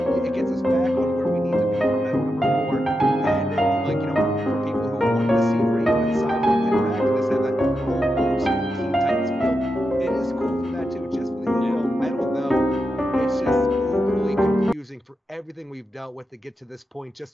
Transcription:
Already playing: E2 C5
0.06 C4 A#4 C#5
0.38 G3 C4 A#4
0.65 F2 C5
0.97 C4 G#4
1.25 F3 C4 G#4
1.53 G#2 C5
1.81 C4 G#4 D#5
2.13 D#3 C4 G#4
2.42 D#3 C4 G#4 F5
2.72 C4 G#4
2.86 G5
3.00 D#3 C4 G#4 G#5
3.24 G2 D#5
3.58 C#4 A#4 F5
3.87 D#3 C#4 A#4
4.16 G#2 D#5
4.46 C4 G#4
4.73 G#3 C4 G#4
5.01 A#2 A#4
5.29 A#3 F4 C#5
5.59 G#3 A#3 F4
5.86 D#2 D#5
6.15 A#3 G4
6.29 G5
6.43 G3 A#3 G4 G#5
6.72 G#2 G#4
7.00 C4 G4 C5
7.30 G#3 C4 G4
7.59 C#2 C#5
7.87 C4 F4
8.02 D#5
8.17 G#3 C4 F4 F5
8.42 G2 G5
8.78 C#4 F4
8.94 F5
9.09 A#3 C#4 F4 D#5
9.40 C2 E5
9.75 C#4 G4
9.91 C5
10.07 A#3 C#4 G4 A#4
10.41 F2 G#4
10.78 C4 F4
11.13 G#3 C4 F4
11.47 G#3 A#3 C4 F4
11.84 C4 F4
12.00 C4
12.18 G#3 C4 C#4 F4
12.50 C2 D#4 G4 C5 G5
12.98 D4
13.14 C4
13.46 D2 B3 G4 F5 G5
13.93 G3
14.08 G#3
14.37 D#2 G3 G4 G5 C6
14.68 A#3

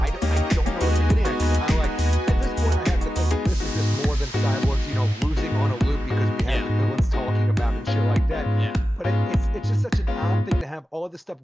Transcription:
Already playing: D#1 A#3 G4 C#5 D#5 A#5
0.07 muted clean electric guitar stroke, closed hi-hat, shaker
0.22 D#2 A#3 C#4 D#4 G4, muted clean electric guitar stroke, open hi-hat, shaker
0.36 A#3 C#4 G4, closed hi-hat, shaker
0.51 D#1, muted clean electric guitar stroke, kick, snare, clap, shaker
0.66 A#3 C#4 D#4 G4, closed hi-hat, shaker
0.80 D#2 G#3 B3 D#4 F#4 B4 G#5, open hi-hat, shaker
0.95 muted clean electric guitar stroke, closed hi-hat, shaker
1.10 muted clean electric guitar stroke, kick, shaker
1.25 G#3 B3 D#4 F#4, closed hi-hat, shaker
1.39 D#2 B3 D#4 F#4, open hi-hat, shaker
1.54 muted clean electric guitar stroke, closed hi-hat, shaker
1.69 D#1 G#3 B3 D#4 F#4, muted clean electric guitar stroke, kick, snare, clap, shaker
1.84 B3 D#4 F#4, closed hi-hat, shaker
1.98 D#2, muted clean electric guitar stroke, open hi-hat, shaker
2.13 muted clean electric guitar stroke, closed hi-hat, shaker
2.27 D#1 G#3 B3 D#4 F#4, kick, shaker
2.42 muted clean electric guitar stroke, closed hi-hat, shaker
2.57 D#2, muted clean electric guitar stroke, open hi-hat, shaker
2.72 B3 D#4 F#4, closed hi-hat, shaker
2.86 D#1 G#3 B3 D#4 F#4, kick, snare, clap, shaker
3.01 B3 D#4 F#4, closed hi-hat, shaker
3.16 D#2 B3 D#4 F#4, open hi-hat, shaker
3.31 G#3 B3 D#4 G#4, muted clean electric guitar stroke, closed hi-hat, shaker
3.45 G#1, kick, downlifter
3.60 G#1 G#3 B3 D#4 F#4
3.75 G#2
4.04 G#1, finger snap, kick
4.34 G#2 G#3 B3 D#4 F#4
4.63 G#1, kick
4.92 G#2
5.22 G#1, finger snap, kick
5.36 G#3 B3 D#4 F#4
5.51 G#2
5.81 G#1 G#3 B3 D#4 F#4, kick
5.95 G#1
6.10 G#2 G#3 B3 D#4 F#4
6.39 G#1, finger snap, kick
6.54 G#3 B3 D#4 F#4
6.69 G#2
6.98 G#1, kick
7.13 G#3 B3 D#4 F#4
7.28 G#2
7.57 G#1 G#3 B3 D#4 F#4, finger snap, kick
7.87 G#2 G#3 B3 C#4 F4
8.16 kick
8.31 G#1 G#3 B3 C#4 F4
8.46 G#2
8.75 G#1, finger snap, kick
9.04 G#2 G#3 B3 C#4 F4
9.34 G#1, kick
9.63 G#2
9.92 G#1, finger snap, kick
10.07 G#3 B3 C#4 F4
10.22 G#2
10.51 G#1 G#3 B3 C#4 F4, kick

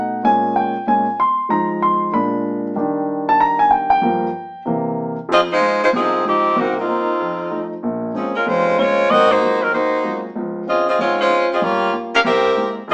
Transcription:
Already playing: B2 A3 D#4 F#5
0.23 A#2 G#3 C#4 G#5
0.56 G5
0.87 A#2 G#3 C#4 G#5
1.20 C6
1.49 F3 G#3 D#4 A#5
1.82 C6
2.12 A#2 G#3 D4 B5
2.76 D#3 G3 D4
3.29 A5
3.40 A#5
3.59 G#5
3.71 G5
3.90 G5
4.02 G2 F3 A#3
4.66 C3 E3 A#3
5.29 F2 F3 C4 F4 G#4 D#5
5.52 G#3 D#4 F4 C5
5.61 G#3 D#4 F4
5.84 G#3 D#4 F4 C5
5.93 C2 C3 F3 C4 D#4 G#4
6.25 F3 G#3 C4 D#4 F4 G4
6.56 C2 D#3 A#3 C4 F#4
6.79 A#3 C4 D#4 F4
6.88 A#3 C4 D#4
7.20 F2
7.51 F3 A3 D#4
7.83 A#1 A#2
8.14 F3 G#3 A#3 C4 C#4 G#4
8.35 G#3 C#4 F4 A#4
8.46 F1 F2 G#3 C#4 F4 C5
8.79 G#3 A#3 C4 C#4 F4 C5 C#5
9.10 G#2 C4 F#4 A#4 D#5
9.30 A#3 D#4 F#4 C5
9.42 F#3 G#3 A#3 C4 F4
9.62 F#3 C4 D#4 A#4
9.72 D#2 A#3 D#4 F#4 C5
10.04 F#3 G#3 A#3 C4 F4
10.36 C#2 F3
10.67 C4 C#4 F4 G#4 D#5
10.89 C4 F4 G#4 D#5
10.99 G#1 G#3 C4 F4 C#5
11.21 G#3 C#4 F4 C5
11.30 C4 C#4 F4
11.52 C4 F4 G#4 D#5
11.62 G2 G3 A#3 F4 G4 C#5
11.93 G3 A#3 F4
12.15 C#4 G4 A#4 F5
12.24 C2 C4 G4 A#4 E5
12.56 G#3 A#3 C4 E4
12.88 F2 C4

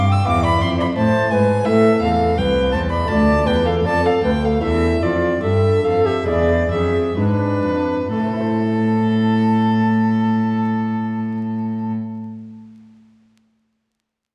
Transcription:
Already playing: G2 A3 C4 E4 D6
0.09 G5 E6
0.25 E2 B3 E4 F5 D6
0.29 E2
0.43 D5 B5
0.60 F2 E5 C6
0.78 D5 B5
0.96 A2 C5 A5
1.31 G#2 B4 G#5
1.63 A2 A3 C4 E4 E5
1.67 A2 A4
2.02 E2 A4 F5
2.38 C2 B4 G5
2.72 E2 C5 A5
2.90 D5 B5
3.06 A3 D4 F4 A5
3.10 D2 D5
3.46 E2 B4 G5
3.66 A4 F5
3.85 F2 D5 A5
4.04 A4 F5
4.23 D2 B4 G5
4.43 A4 F5
4.58 E2 A3 D4 E4
4.63 E2 A4 E5
5.02 F2 F4 D5
5.42 G2 A4 E5
5.83 F2 A4 F5
6.06 G4 E5
6.24 E2 G#3 D4 E4 G#4
6.28 E2 D5
6.71 F2 G#4 E5
7.16 G#2 D4 B4
7.63 F2
8.11 A2 A4 A5
8.20 A3
8.26 C4
8.33 E4
8.40 C5

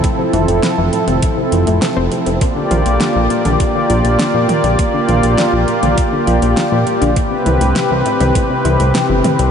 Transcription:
Already playing: F3 C4 E4 A4
0.04 A2, kick, closed hi-hat
0.19 C3
0.33 F1 E3, closed hi-hat, mid tom
0.48 F1 A2, closed hi-hat
0.63 C3, snare, closed hi-hat
0.78 F1 E3
0.93 A2, closed hi-hat
1.08 F1 C3, closed hi-hat, mid tom
1.22 A2, kick, closed hi-hat
1.37 C3
1.52 F1 E3, closed hi-hat
1.67 F1 A2, closed hi-hat
1.82 C3, snare, closed hi-hat
1.97 F1 C4
2.12 C3, closed hi-hat
2.26 F1 C3, closed hi-hat
2.41 A#2 A#3 F4 G4 D5, kick, closed hi-hat
2.56 D3
2.71 A#1 F3, closed hi-hat, mid tom
2.86 A#1 A#2, closed hi-hat
3.01 D3, snare, closed hi-hat
3.16 A#1 F3
3.30 A#2, closed hi-hat
3.45 A#1 D3, closed hi-hat, mid tom
3.60 A#2, kick, closed hi-hat
3.75 D3
3.90 A#1 F3, closed hi-hat
4.05 A#1 A#2, closed hi-hat
4.19 D3, snare, closed hi-hat
4.34 A#2 F3
4.49 A#2, closed hi-hat, mid tom
4.64 A#1 D3, closed hi-hat
4.79 A#2, kick, closed hi-hat
4.94 D3
5.09 A#1 F3, closed hi-hat, mid tom
5.23 A#1 A#2, closed hi-hat
5.38 D3, snare, closed hi-hat
5.53 A#1 F3
5.68 A#2, closed hi-hat
5.83 A#1 D3, closed hi-hat, mid tom
5.98 A#2, kick, closed hi-hat
6.13 D3
6.27 A#1 F3, closed hi-hat
6.42 A#1 A#2, closed hi-hat
6.57 D3, snare, closed hi-hat
6.72 A#2 F3
6.87 A#2, closed hi-hat
7.01 A#1 D3, closed hi-hat
7.16 A2 C3 C4 B4, kick, closed hi-hat
7.31 C3
7.46 C2 E3, closed hi-hat, mid tom
7.61 C2 A2, closed hi-hat
7.76 C3, snare, closed hi-hat
7.91 C2 E3
8.06 A2, closed hi-hat
8.20 C2 C3, closed hi-hat, mid tom
8.35 A2, kick, closed hi-hat
8.50 C3
8.65 C2 E3, closed hi-hat
8.80 C2 A2, closed hi-hat
8.95 C3, snare, closed hi-hat
9.10 G1 E3
9.24 A2, closed hi-hat, mid tom
9.39 C2 C3, closed hi-hat

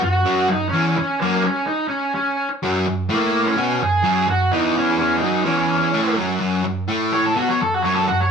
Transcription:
0.02 F#2 F#4
0.25 F#2 F#3
0.48 F#2 D#4
0.69 C#4
0.73 E2 E3
0.97 C#4, muted distorted electric guitar stroke
1.20 F#2 F#3 A#3
1.44 C#4
1.67 D#4
1.88 C#4
2.15 C#4
2.63 F#2 F#3
2.87 F#2
3.09 A2 A3
3.13 A#3
3.46 C#4
3.57 B2 B3
3.80 F#2 G#4
4.03 F#2 F#3
4.27 F#2 F#4
4.52 E2 E3 D#4
4.77 C#4
4.99 C#4
5.18 D#4
5.23 F#2 F#3
5.45 E2 E3 C#4
5.93 A2 A3
6.16 F#2 F#3
6.40 F#2 F#3
6.64 F#2
6.88 A2 A3
7.13 C#5
7.26 A4
7.36 B2 B3 F#4
7.49 C#5
7.61 F#2 A4
7.74 F#4
7.83 F#2 F#3 C#5
7.94 A4
8.08 F#2 F#4
8.21 C#5

